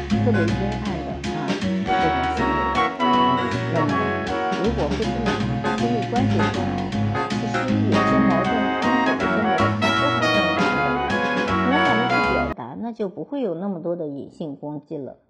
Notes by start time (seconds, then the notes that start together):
0.10 G#1 C#3 G#3 B3 F4, ride
0.34 G#3 C#4 F4 B4
0.48 B1 C#3 G#3 B3 F4, hi-hat pedal, ride
0.72 ride
0.85 C#2 C#3 G#3 B3 F4, ride
1.10 kick
1.24 F2 C#3 G#3 B3 F4, hi-hat pedal, ride
1.48 snare, ride
1.61 F#2 F#3 C#4 E4 A#4, ride
1.85 A#3 C#4 E4 F#4 A#4 C#5 F#5, muted upright bass stroke, kick, crash
1.99 D#2 F#3 C#4 E4 A#4, hi-hat pedal
2.23 ride
2.36 C#2 C#3 E3 F#3 A#3 C#4 E4 F#4 A#4 C#5 E5 A#5, ride
2.74 E2 E3 F#3 A#3 C#4 E4 A#4 E5 F#5 C#6, hi-hat pedal, ride
2.98 C#3 E3 B3 F#4 C#5 E5 B5, ride
3.13 F#2 F#3 C#4 E4 A#4, ride
3.38 F#3 C#4 E4 A#4
3.51 A#2 F#3 C#4 E4 A#4, hi-hat pedal, ride
3.74 C#3 E3 A#3 F#4 C#5 E5 A#5, ride
3.88 F#2 C#3 E3 F#3 G#3 C#4 E4 F#4 A#4 C#5 E5 G#5, ride
4.26 E2 F#3 A#3 C#4 E4 F#4 A#4 C#5 F#5, hi-hat pedal, ride
4.51 snare
4.64 C#2 C#3 G#3 B3 F4, ride
4.77 snare
4.90 snare
5.02 C2 C#3 G#3 B3 F4, hi-hat pedal, ride
5.15 B1
5.26 G#1 F3 B3 C#4 G#4, snare, ride
5.40 B1 C#3 G#3 B3 F4, ride
5.53 G#1
5.64 F1 F3 B3 C#4 G#4
5.78 A#1 C#3 G#3 B3 F4, hi-hat pedal, ride
6.02 ride
6.15 G#1 C#3 G#3 B3 F4, ride
6.29 snare
6.39 F3 B3 C#4 G#4, snare
6.53 F#1 C#3 G#3 B3 F4, hi-hat pedal, ride
6.78 ride
6.92 G#1 C#3 G#3 B3 F4, ride
7.15 F3 B3 C#4 G#4, muted upright bass stroke
7.30 A#1 C#3 G#3 B3 F4, hi-hat pedal, ride
7.54 F#3 C4 D#4 F4, ride
7.68 G#1 G#2 F#3 C4 D#4, ride
7.92 F#3 C4 D#4 F#4 G#4 D#5, snare, ride
8.06 C2 G#2 F#3 C4 D#4, hi-hat pedal
8.30 ride
8.44 D#2 G#2 F#3 C4 D#4 F#4 G#4 C5 F#5, ride
8.81 F2 G#2 F#3 A#3 C4 D#4 F#4 C5 D#5 A#5, hi-hat pedal, ride
9.06 C3 D#3 G#3 F#4 C5 D#5 G#5, ride
9.19 F#2 E3 A#3 C#4 E4 F#4 A#4 E5, ride
9.43 A#3 C#4 E4 F#4 A#4 C#5 F#5
9.57 F#2 G#2 E3 A#3 C#4 E4 F#4 A#4 E5, hi-hat pedal, ride
9.81 A#3 C#4 E4 F#4 A#4 E5, snare, ride
9.96 F#2 A#2 E3 A#3 C#4, ride
10.19 E3 A#3 C#4 D#4 F#4 A#4 D#5
10.33 F#2 E3 A#3 C#4, hi-hat pedal, ride
10.57 F3 G#3 B3 C#4 F4 G#4 B4 F5, muted upright bass stroke, snare, ride
10.71 C#2 C#3 G#3 B3 F4
10.95 D#4 F#4 G#4 B4 F#5
11.08 F2 B2 C#3 F3 G#3 B3 F4 B4 C#5 G#5, hi-hat pedal, ride
11.23 snare
11.36 snare
11.46 F#2 E3 F#3 A#3 C#4 E4 F#4 A#4 E5, ride
11.71 A#3 C#4 E4 F#4 A#4 C#5 F#5
11.85 B1 F#3 C#4 E4 A#4, hi-hat pedal, ride
12.09 G#3 B3 C#4 F4 G#4 B4 F5, ride
12.23 C#2 C#3 G#3 B3 F4, ride
12.47 B3 D#4 D#5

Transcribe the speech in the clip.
特别阴暗的啊这种行为。嗯，那么如果夫妻俩亲密关系中啊，其实有些矛盾冲突、有些摩擦都很正常的，勇敢的去表达，那就不会有那么多的隐性攻击了。